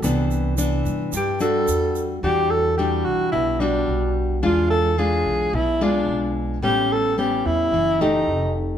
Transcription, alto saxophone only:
X:1
M:4/4
L:1/16
Q:1/4=109
K:Em
V:1 name="Alto saxophone"
z8 G2 A4- A z | G2 A2 G2 F2 E2 D4 z2 | =F2 A2 ^G4 E2 D4 z2 | G2 A2 G2 E4 ^D4 z2 |]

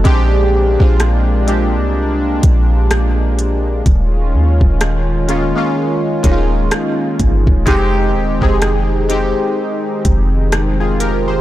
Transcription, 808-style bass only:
X:1
M:4/4
L:1/16
Q:"Swing 16ths" 1/4=63
K:Fm
V:1 name="808-style bass" clef=bass
B,,,3 B,,,4 C,,3 B,,,6 | E,,,2 E,, E,,,4 z3 E,,,2 z2 G,,, E,,, | F,,,2 E,,, F,,,4 z3 F,,,6 |]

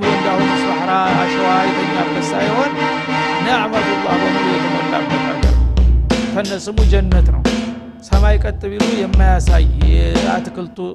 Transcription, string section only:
X:1
M:4/4
L:1/8
Q:"Swing 16ths" 1/4=89
K:Cm
V:1 name="String section"
[E,CDB] [E,CDB] z [E,CDB]4 [E,CDB] | [E,CDB] [E,CDB] z [E,CDB] [E,CDB]3 [E,CDB] | z8 | z8 |]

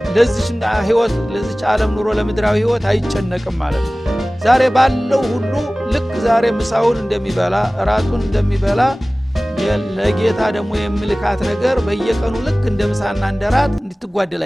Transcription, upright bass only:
X:1
M:4/4
L:1/8
Q:"Swing" 1/4=174
K:Cm
V:1 name="Upright bass" clef=bass
G,,2 F,,2 E,, z B,,, z | G,,,2 C,, z B,,,2 A,,,2 | G,,,2 B,,,2 C,,2 =E,,2 | F,,2 G,,2 A,,2 G,,2 |
F,,2 =E,,2 _E,,2 D,,2 | C,,2 B,,,2 G,,,2 F,,,2 | G,,,2 B,,, z C,,2 E,,2 | A,, z _G,,2 F,,2 (3E,, C,, A,,, |
C,,2 F,,2 E,, z (3C,, A,,, _G,,, | G,,,2 A,,, z G,,,2 A,,,2 |]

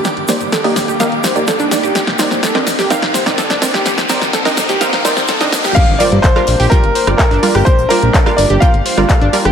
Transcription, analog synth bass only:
X:1
M:4/4
L:1/16
Q:1/4=126
K:Gm
V:1 name="Analog synth bass" clef=bass
z G,,, z G,,, z2 E,,, E,,, z E,,, z E,,, z E,,, z E,,, | z C,, z G,,, z2 E,, E,, z C,, z C,, z C,, z C,, | z E,, z E,, z2 C,, C,, z C,, z C,, z C,, z C,, | z G,,, z G,, z2 B,,, B,,, z G,,, z G,,, z G,,, z G,,, |
z B,,, z B,,, z2 G,,, G,,, z G,,, z G,,, z G,,, z G,,, |]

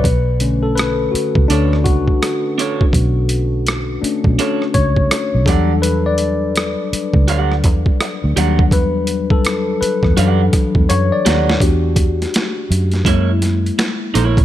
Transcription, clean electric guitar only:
X:1
M:4/4
L:1/8
Q:"Swing 16ths" 1/4=83
K:Bm
V:1 name="Clean electric guitar"
z4 [DAc] z2 [DAc] | z4 [DAc] z2 [Gdf] | z4 [Gdf] z2 [Gdf] | z4 [Gdf] z2 [Gdf] |
z4 [E^Ac] z2 [EAc] |]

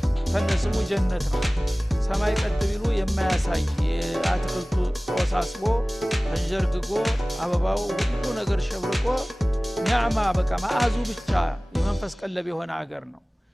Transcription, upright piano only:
X:1
M:4/4
L:1/16
Q:"Swing 16ths" 1/4=128
K:Edor
V:1 name="Upright piano"
[E,DEGB]3 [E,DEGc]2 [B,,DFAc]2 z [B,,DFAB] z2 [B,,DFAB] z [DFAB] z2 | [A,EGAc]3 [A,EGAe]2 [D,DFAd]2 z [D,DFAc] z2 [D,DFAc] z [D,DFAB] z2 | [E,DEGB]3 [E,DEGc]2 [B,,DFAc]2 z [B,,DFAB] z2 [B,,DFAB] z [DFAB] z2 | [A,EGAc]3 [A,EGAe]2 [D,DFAd]2 z [D,DFAc] z2 [D,DFAc] z [D,DFAB] z2 |
[E,DEGB]3 [E,DEGc]2 [B,,DFAc]2 z [B,,DFAB] z2 [B,,DFAB] z [DFAB] z2 | [A,EGAc]3 [A,EGAe]2 [D,DFAd]2 z [D,DFAc] z2 [D,DFAc] [DFAc] z3 | [DEGB] z3 [DEGB]2 z8 z2 |]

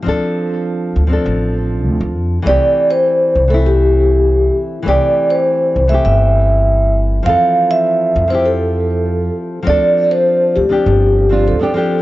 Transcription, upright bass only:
X:1
M:4/4
L:1/16
Q:1/4=100
K:C
V:1 name="Upright bass" clef=bass
D,, z4 z D,, z A,,,4 D,, D,, F,, z | C,, z4 z C,,8 z2 | C,, z4 z C,, z G,,,8 | F,, z4 z F,,8 z2 |
D,, z4 z D,, z G,,,4 D,, z3 |]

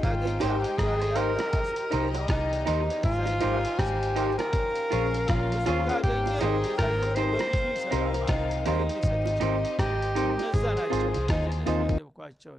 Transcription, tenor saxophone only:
X:1
M:4/4
L:1/16
Q:"Swing 16ths" 1/4=80
K:Ab
V:1 name="Tenor saxophone"
F2 G2 A2 B4- B z E2 E2 | F4 G3 B4- B F2 F2 | G2 A2 B2 c4- c z E2 E2- | E4 G4 A4 E2 E2 |]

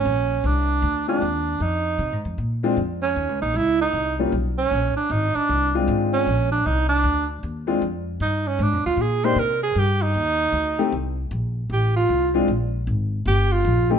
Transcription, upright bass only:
X:1
M:4/4
L:1/8
Q:"Swing" 1/4=154
K:Bbmix
V:1 name="Upright bass" clef=bass
B,,,2 C,,2 D,,2 E,,2 | F,,2 (3C, A,, F,, B,,2 F,,2 | (3E,, _D,, B,,, D,,2 C,,2 _C,,2 | B,,, z A,,, z C,,2 A,,,2 |
B,,,2 C,,2 D,,2 E,,2 | F,,2 G,,2 (3A,, F,, D,, B,,2 | C,2 G,,2 E,,2 D,,2 | C,,2 B,,,2 =A,,,2 C,,2 |
B,,,2 A,,,2 G,,,2 B,,,2 |]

